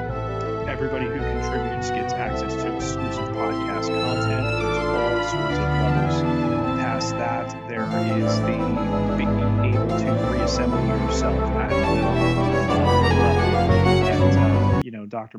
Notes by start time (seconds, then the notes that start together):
Already playing: A2 B3 C4 F#6
0.00 E4
0.04 A4
0.09 A1 A2 C4 E4 A4 E5 E6
0.28 G3
0.45 A3 C4 E4 A4 E5
0.64 E1 E6
0.81 F#6
1.00 B2 C4 E4 A4 E5 G6
1.05 B3
1.09 F#4
1.17 B1 B3 F#4 D#5 F#6
1.36 C6
1.54 B3 F#4 B4 B5
1.63 A5
1.72 F#1 F#4
1.81 F#5
1.99 G5
2.08 C3 B3 F#4 B4 F#5
2.12 G3
2.17 E4
2.26 C2 C4 E4 A4 E5 E6
2.45 A3
2.62 G3 B3 E4 G4 E5
2.80 G1 C4 G4 G5 E6
2.98 A5
3.16 A2 G3 E4 G4 E5 B5
3.20 A3
3.25 E4
3.33 A1 C4 E4 A4 E5 C6 E6
3.52 G4
3.70 A4
3.88 E6
4.07 F6
4.23 A2
4.28 B3
4.32 D4
4.37 F4
4.42 D4 F4 A4 B4 D5 E6 F6
4.60 D6
4.77 C6
4.95 G4 B5
5.13 F4
5.32 D3 E4
5.37 B3
5.41 D4
5.46 B3 F4
5.50 D2 B3 D4 F4 B4 D5
5.69 B5
5.87 E3 A5
5.92 B3
5.97 D4 G5
6.01 B3 E4
6.06 E2 D4 E4 B4 D5 G#5 E6
6.25 A5
6.44 A2 G#5
6.50 A3
6.54 C4
6.59 A1 C4 E4 A4 C5
6.63 C4 A5
7.75 A1 A2 E3 A3 C4 A4 E6
7.84 E3
7.92 A3 C4 F4 F5 E6
8.01 C4
8.08 C4 E4 E5 E6
8.18 D4 A4 D5
8.26 C4 C5 E6
8.34 E5
8.42 C4 C5 E6
8.50 C4 A4 C5
8.57 B3 C4 E4 B4 E6
8.67 C4
8.75 G#1 G#2 E3 G#3 B3 D4 G#4 E6
8.84 G#3
8.92 B3 D4 E6
9.00 D4
9.08 D4 E4 E6
9.16 B4
9.24 D4 D5 E6
9.33 E5
9.41 D4 D5 E6
9.50 B4
9.57 D4 E4 E6
9.66 D4
9.73 A1 A2 E3 A3 C4 A4 E6
9.83 E3
9.89 A3 C4 F4 F5 E6
9.99 C4
10.05 C4 E4 E5 E6
10.13 D4 A4 D5
10.23 B1 B2 C4 C5 E6
10.31 E5
10.39 C4 C5 E6
10.47 C4 A4 C5
10.54 B3 C4 E4 B4 E6
10.63 C4
10.71 C2 C3 E3 A3 C4 A4 E6
10.80 A3
10.88 A3 C4 E6
10.96 E4
11.04 A3 A4 E6
11.12 C5
11.21 A3 E5 E6
11.29 A5
11.37 A3 E5 E6
11.45 C5
11.53 A3 A4 E6
11.62 E4
11.69 E1 E2 G3 C#4 E4 C#5 C#6
11.78 E3
11.85 E3 G3 C#4 A4 A5 C#6
11.94 C#4
12.02 G3 E4 G4 G5 C#6
12.10 C#4 E4 E5
12.19 E3 G3 C#4 C#5 C#6
12.28 G5
12.36 G3 E4 C#5 C#6
12.44 D4 G4 D5
12.51 E3 G3 C#4 C#5 C#6
12.61 G3
12.68 F1 F2 F3 G#3 B3 D4 D5 D6
12.78 F3
12.85 D3 F3 B3 B4 B5 D6
12.94 D4
13.01 F3 G#3 B3 D4 G#4 A#4 A#5 D6
13.09 G#4 B4 G#5
13.18 D3 F3 B3 D5 D6
13.35 F3 G#3 B3 D4 D5 D6
13.42 F#4 B4 F#5
13.51 D3 F3 B3 F4 G#4 F5 D6
13.60 D4
13.67 F#1 F#2 F#3 A#3 F#4 A#4 C#6
13.78 C#3
13.85 C#3 F#3 A#3 C#4 F#4 F#5 C#6
14.02 F#3 E4 F#4 E5 C#6
14.11 C#4 D4 D5
14.19 G1 G2 F#3 G3 B3 C#4 D4 C#5 B5
14.28 D3
14.36 F#3 B3 D4 B5
14.46 B3
14.53 F#3 G3 B3 D4 F#4 B4 B5
14.63 B3
14.71 F#1 F#2 F#3 B3 C#4 F#4 C#5 B5